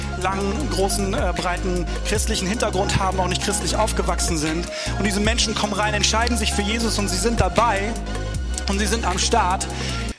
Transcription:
Already playing: sub drop
0.02 C#2 G#3 C#4 F4 C5 F5 F6, closed hi-hat
0.12 F5
0.22 closed hi-hat
0.32 C#2 G#3 C#4 F4 C5 F5 G#5 F6
0.41 closed hi-hat
0.51 cross-stick
0.60 G#1 G#3 D#4 F#4 C5 F#5 F#6, closed hi-hat
0.80 closed hi-hat
0.90 G#1 G#3 D#4 F#4 C5 F5 F#5 F#6
0.99 F5, closed hi-hat
1.18 kick, cross-stick, closed hi-hat
1.29 G#1 G#3 D#4 F#4 C5 F5 F#5 F#6
1.37 F5, clap, closed hi-hat
1.48 F5
1.57 G#1 G#3 D#4 F#4 C5 F#5 F#6, closed hi-hat
1.76 closed hi-hat
1.87 G#1 G#3 D#4 F#4 C5 F#5 F#6
1.95 C5, cross-stick, closed hi-hat
2.06 C5
2.15 C2 A#3 D#4 F#4 C5 F#5 F#6, kick, closed hi-hat
2.34 closed hi-hat
2.45 C2 A#3 D#4 F#4 C5 F#5 F#6
2.54 closed hi-hat
2.73 closed hi-hat
2.83 C2 A#3 D#4 F#4 C5 F#5 G#5 F#6
2.92 G#5, clap, closed hi-hat
3.03 cross-stick
3.12 C2 A#3 D#4 F#4 C5 F#5 F#6, closed hi-hat
3.22 F5
3.31 closed hi-hat
3.42 C2 A#3 D#4 F#4 C5 F#5 G#5 F#6
3.50 closed hi-hat
3.61 cross-stick
3.70 A#1 G#3 C#4 F4 A#4 F5 F6, closed hi-hat
3.80 clap
3.89 closed hi-hat
4.00 A#1 G#3 C#4 F4 A#4 F5 F6
4.08 closed hi-hat
4.19 F5
4.28 F5, kick, cross-stick, closed hi-hat
4.38 A#1 G#3 C#4 F4 A#4 F5 F6
4.47 clap, closed hi-hat
4.58 D#5
4.66 D#5, closed hi-hat
4.77 F5
4.86 A#1 G#3 C#4 F4 A#4 G#5 G#6, closed hi-hat
4.96 F5
5.05 F5, cross-stick, closed hi-hat
5.16 A#1 G#3 C#4 F4 A#4 G#5 G#6
5.25 C#2 G#3 C5 F6, kick, closed hi-hat, ride
5.44 closed hi-hat
5.54 C#2 G#3 C#4 F4 C5 F5 F6
5.63 closed hi-hat
5.83 closed hi-hat
5.93 C#2 G#3 C#4 F4 C5 F5 G#5 F6
6.02 G#5, clap, closed hi-hat, ride
6.13 cross-stick
6.21 C#2 G#3 C#4 F4 C5 F5 F6, closed hi-hat
6.32 F5
6.41 closed hi-hat
6.51 C#2 G#3 C#4 F4 C5 F5 G#5 F6
6.60 closed hi-hat
6.71 cross-stick
6.79 G#1 G#3 D#4 F#4 C5 F#5 F#6, closed hi-hat, ride
6.99 closed hi-hat
7.09 G#1 G#3 D#4 F#4 C5 F5 F#5 F#6
7.18 F5, closed hi-hat
7.38 kick, cross-stick, closed hi-hat
7.48 G#1 G#3 D#4 F#4 C5 F5 F#5 F#6
7.57 clap, closed hi-hat, ride
7.67 F5
7.76 G#1 G#3 D#4 F#4 C5 F#5 F#6, closed hi-hat
7.96 closed hi-hat
8.06 G#1 G#3 D#4 F#4 C5 F#5 F#6
8.15 C5, cross-stick, closed hi-hat
8.25 C5
8.34 C2 A#3 D#4 C5 F#6, kick, closed hi-hat, ride
8.54 closed hi-hat
8.64 C2 A#3 D#4 F#4 C5 F#5 F#6
8.73 closed hi-hat
8.92 closed hi-hat
9.03 C2 A#3 D#4 F#4 C5 F#5 G#5 F#6
9.12 clap, closed hi-hat, ride
9.22 cross-stick
9.31 C2 A#3 D#4 F#4 C5 F#5 F#6, closed hi-hat
9.42 F5
9.51 closed hi-hat
9.61 C2 A#3 D#4 F#4 C5 F#5 G#5 F#6
9.70 closed hi-hat
9.81 cross-stick
9.89 A#1 G#3 C#4 F4 A#4 F5 F6, closed hi-hat, ride
10.00 clap
10.09 closed hi-hat

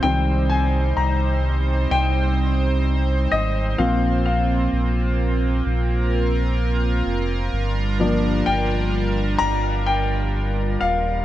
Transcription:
Already playing: C4 C5
0.03 C2 D#3 G3 C4 D#4 G5
0.50 G#5
0.97 C2 A#5
1.91 C2 G5
3.32 G#1 D#5
3.78 A#1 F3 A#3 C4 F4 F5
4.26 F5
4.73 A#1
5.66 A#1 A#4
7.06 F1
7.53 G1 G3 D4
7.99 F3 A#3 D4
8.46 G1 G5
9.39 G1 A#5
9.86 G5
10.81 D#1 F5

